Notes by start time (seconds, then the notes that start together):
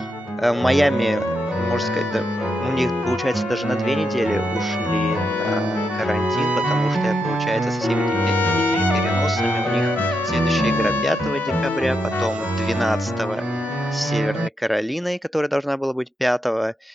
Already playing: A2 F#4 C#5 F#5
0.12 A4
0.27 G#2 G#4
0.55 C#4 F#4 A4
0.59 F#2 A4 C#5
0.89 G#2 B4
1.20 E2 C#5
1.36 A4
1.47 B3 D4 F#4
1.51 F#2 B4 D5
1.81 A2
2.11 G#2 A4
2.38 B3 C#4 F4
2.42 F#2 G#4 B4
2.72 F2
3.03 F#2 F4
3.19 F#4
3.34 G#2 F4 C#5
3.64 A2 F#4
3.81 A4
3.94 G#2 G#4
4.21 C#4 F#4
4.25 F#2 A4 F#5
4.55 G#2 B4
4.71 D5
4.84 E2 C#5
5.10 F#2 B3 F#4 D5
5.15 F#2 B4
5.45 A2
5.75 G#2 A4
5.90 F#4
6.00 F#2 A3 C#4 F#4 G#4
6.04 F#2 B5
6.35 B2
6.63 D3 F#4
6.94 F#3 A5
7.24 D3
7.55 B2
7.81 C#4 E4 F#4 A#4
7.85 A#2 F#5
8.15 G2
8.45 E2
8.76 F#2 F#5
8.91 D5
9.05 G2 E5
9.37 A#2 G5
9.63 B3 D4 F#4 D5 F#5
9.68 B2
9.96 G2 E5
10.12 C#5
10.27 E2 D5
10.57 D2 C#5
10.89 C#2
11.19 D2 B4
11.47 E2 C#4 E4 A4 E5
11.80 F#2 G4
12.11 G2 F#4
12.38 A#3 C#4 E4
12.43 F#2
12.73 G2 D4
13.05 A#2 C#4
13.22 A#3
13.36 B2 B3 D4 D5
13.71 C#3
14.02 D3
14.34 E3 E4 D5